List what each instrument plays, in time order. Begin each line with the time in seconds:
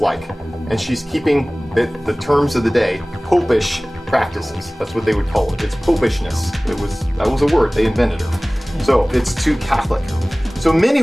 Already playing: analog synth pad E3 B3 G4, string section E4 B4 G5
0.06 cross-stick
0.16 acid bass E2
0.29 acid bass G2, cross-stick
0.40 acid bass E2
0.53 acid bass E2
0.63 acid bass D2
0.77 acid bass F#2
0.87 acid bass E2
1.11 acid bass E2
1.24 acid bass G2
1.34 acid bass E2
1.47 acid bass E2
1.58 acid bass D2
1.71 acid bass F#2
1.82 acid bass E2
1.95 cross-stick
2.05 acid bass E2
2.18 acid bass G2
2.29 acid bass E2
2.42 acid bass E2
2.53 acid bass D2
2.66 acid bass F#2
2.76 acid bass E2
3.00 acid bass E2
3.13 acid bass G2
3.23 acid bass E2
3.36 acid bass E2
3.47 acid bass D2
3.60 acid bass F#2
3.71 acid bass E2
3.84 cross-stick
3.94 acid bass E2
4.07 acid bass G2, cross-stick
4.18 acid bass E2
4.31 acid bass E2
4.41 acid bass D2
4.55 acid bass F#2
4.65 acid bass E2
4.89 acid bass E2
5.02 acid bass G2
5.12 acid bass E2, analog synth pad G3 B3 E4, kick, closed hi-hat
5.25 acid bass E2
5.36 analog synth bass E1, acid bass D2, kick, open hi-hat
5.49 acid bass F#2, closed hi-hat, mid tom
5.59 acid bass E2, kick, clap, closed hi-hat
5.73 cross-stick, clap, mid tom
5.83 analog synth bass E1, acid bass E2, open hi-hat
5.96 acid bass G2, closed hi-hat
6.07 acid bass E2, kick, closed hi-hat
6.20 acid bass E2
6.30 acid bass D2, analog synth bass E2, mid tom, open hi-hat
6.44 acid bass F#2, closed hi-hat
6.54 analog synth bass E1, acid bass E2, kick, clap, closed hi-hat
6.67 snare, closed hi-hat
6.72 closed hi-hat
6.78 analog synth bass E1, acid bass E2, snare, mid tom, open hi-hat
6.91 acid bass G2, closed hi-hat
7.01 acid bass E2, kick, closed hi-hat
7.14 acid bass E2
7.25 analog synth bass E1, acid bass D2, kick, snare, open hi-hat
7.38 acid bass F#2, clap, closed hi-hat, mid tom
7.48 acid bass E2, kick, clap, closed hi-hat
7.62 cross-stick, mid tom
7.72 analog synth bass E1, acid bass E2, open hi-hat
7.85 acid bass G2, cross-stick, closed hi-hat
7.96 acid bass E2, kick, closed hi-hat
8.09 acid bass E2
8.19 acid bass D2, analog synth bass E2, open hi-hat
8.33 acid bass F#2, closed hi-hat
8.43 analog synth bass E1, acid bass E2, kick, snare, clap, closed hi-hat
8.56 closed hi-hat
8.61 closed hi-hat
8.67 analog synth bass E1, acid bass E2, open hi-hat
8.80 acid bass G2, snare, closed hi-hat
8.90 acid bass E2, analog synth pad G4, kick, closed hi-hat
9.03 acid bass E2
9.14 analog synth bass E1, acid bass D2, kick, open hi-hat
9.27 acid bass F#2, closed hi-hat, mid tom
9.37 acid bass E2, kick, clap, closed hi-hat
9.51 cross-stick, clap, mid tom
9.61 analog synth bass E1, acid bass E2, open hi-hat
9.74 acid bass G2, closed hi-hat
9.85 acid bass E2, kick, closed hi-hat
9.98 acid bass E2
10.08 acid bass D2, analog synth bass E2, mid tom, open hi-hat
10.21 acid bass F#2, closed hi-hat
10.32 analog synth bass E1, acid bass E2, kick, clap, closed hi-hat
10.45 snare, closed hi-hat
10.50 closed hi-hat
10.56 analog synth bass E1, acid bass E2, snare, mid tom, open hi-hat
10.69 acid bass G2, closed hi-hat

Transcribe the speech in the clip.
like. and she's keeping the, the terms of the day popish practices. That's what they would call it. It's popishness. It was that was a word they invented it. So it's too Catholic. So many